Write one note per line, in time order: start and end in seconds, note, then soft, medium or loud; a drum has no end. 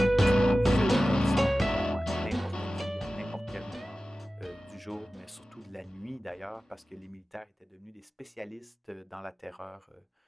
0.00 0.17 G1 medium
0.00 0.20 B4 medium
0.19 0.87 A1 medium
0.19 0.49 A2 medium
0.19 0.49 G3 loud
0.19 0.50 B3 loud
0.19 0.50 C#4 loud
0.19 0.87 B4 medium
0.19 kick medium
0.19 closed hi-hat medium
0.65 0.77 A2 medium
0.65 0.77 G3 medium
0.65 0.76 B3 medium
0.65 0.76 C#4 medium
0.65 kick medium
0.65 snare soft
0.65 closed hi-hat medium
0.77 0.89 A2 medium
0.77 0.89 G3 medium
0.77 0.89 B3 medium
0.77 0.89 C#4 medium
0.89 1.58 C#2 medium
0.89 1.13 A2 medium
0.89 1.13 G3 medium
0.89 1.12 B3 medium
0.89 1.12 C#4 medium
0.89 snare loud
0.89 closed hi-hat medium
1.13 1.41 A2 medium
1.13 1.40 G3 medium
1.13 1.40 B3 medium
1.13 1.40 C#4 medium
1.36 1.61 C#5 medium
1.36 snare soft
1.36 closed hi-hat medium
1.60 2.29 E2 medium
1.60 1.90 E3 medium
1.60 1.91 G#3 medium
1.60 1.91 D4 medium
1.60 1.91 F#4 medium
1.60 2.28 E5 loud
1.60 kick loud
1.60 snare soft
1.60 closed hi-hat medium
2.06 2.22 E3 medium
2.06 2.23 G#3 medium
2.06 2.23 D4 medium
2.06 2.23 F#4 loud
2.06 snare soft
2.06 closed hi-hat medium
2.31 2.99 F#2 medium
2.31 snare loud
2.31 closed hi-hat medium
2.53 2.81 E3 medium
2.53 2.81 G#3 medium
2.53 2.81 D4 medium
2.53 2.81 F#4 medium
2.78 3.69 D5 medium
2.78 closed hi-hat medium
3.01 3.70 A2 medium
3.01 3.31 E3 medium
3.01 3.32 G#3 medium
3.01 3.32 D4 loud
3.01 3.32 F#4 medium
3.01 kick medium
3.01 closed hi-hat medium
3.48 3.60 E3 medium
3.48 3.60 G#3 medium
3.48 3.59 D4 medium
3.48 3.59 F#4 medium
3.48 kick medium
3.48 snare soft
3.48 closed hi-hat medium
3.60 3.71 E3 medium
3.60 3.71 G#3 medium
3.60 3.71 D4 medium
3.60 3.72 F#4 medium
3.72 4.41 G#2 medium
3.72 3.95 E3 medium
3.72 3.95 G#3 medium
3.72 3.95 D4 medium
3.72 3.94 F#4 medium
3.72 4.45 E5 loud
3.72 snare loud
3.72 closed hi-hat medium
3.96 4.23 E3 medium
3.96 4.23 G#3 medium
3.96 4.22 D4 medium
3.96 4.22 F#4 medium
4.19 closed hi-hat medium
4.43 5.11 F#2 medium
4.43 4.73 B2 medium
4.43 4.73 D#3 medium
4.43 4.73 A3 medium
4.43 4.74 C#4 medium
4.43 6.52 D#5 medium
4.43 kick medium
4.43 snare soft
4.43 closed hi-hat medium
4.90 5.05 B2 medium
4.90 5.05 D#3 medium
4.90 5.05 A3 medium
4.90 5.06 C#4 medium
4.90 snare soft
4.90 closed hi-hat medium
5.13 5.82 A2 medium
5.13 snare medium
5.13 closed hi-hat medium
5.37 5.64 B2 medium
5.37 5.64 D#3 medium
5.37 5.64 A3 medium
5.37 5.64 C#4 medium
5.60 closed hi-hat medium
5.84 6.52 F#2 medium
5.84 6.15 B2 medium
5.84 6.15 D#3 loud
5.84 6.15 A3 medium
5.84 6.15 C#4 medium
5.84 kick loud
5.84 closed hi-hat medium
6.31 6.43 B2 medium
6.31 6.43 D#3 medium
6.31 6.43 A3 medium
6.31 6.43 C#4 medium
6.31 kick medium
6.31 closed hi-hat medium
6.44 6.54 B2 medium
6.44 6.54 D#3 medium
6.44 6.55 A3 medium
6.44 6.55 C#4 medium
6.54 7.23 D#2 medium
6.54 6.78 B2 medium
6.54 6.78 D#3 medium
6.54 6.78 A3 medium
6.54 6.78 C#4 medium
6.54 snare loud
6.54 closed hi-hat medium
6.79 7.06 B2 medium
6.79 7.06 D#3 medium
6.79 7.05 A3 medium
6.79 7.05 C#4 medium
7.01 closed hi-hat medium